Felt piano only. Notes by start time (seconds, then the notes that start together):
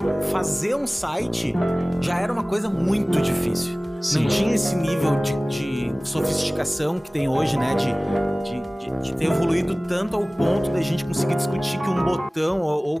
0.00 G3 F4 A#4
0.06 B4 D#5
1.54 F3 F4 G4
1.60 A4 E5
3.08 F3 F4 G4
3.14 A4 E5
4.23 C#3 G#3 F4
4.28 G4 C5 D#5
5.00 C#3 G#3 F4
5.05 C5 D#5 G5
6.16 G3 F4 A#4
6.21 B4 D#5
7.18 A#4 D#5
7.35 C#5 G5
7.56 F5 B5
7.69 G3 G4 A#4
7.75 D5 F5
8.08 G3 G4 A#4
8.13 D5 F5
9.23 F3 F4 G4
9.29 A4 E5
10.38 C#3 G#3 F4
10.43 G4 C5 D#5
11.16 C#3 G#3 F4
11.20 G4 C5 D#5
11.30 F5
11.58 D#5 G#5
11.79 G#5 C#6
11.96 A#5 D#6
12.18 G5 C6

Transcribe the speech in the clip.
fazer um site já era uma coisa muito difícil. Sim. Não tinha esse nível de, de sofisticação que tem hoje, né? De, de, de, ter evoluído tanto ao ponto da gente conseguir discutir que um botão ou, ou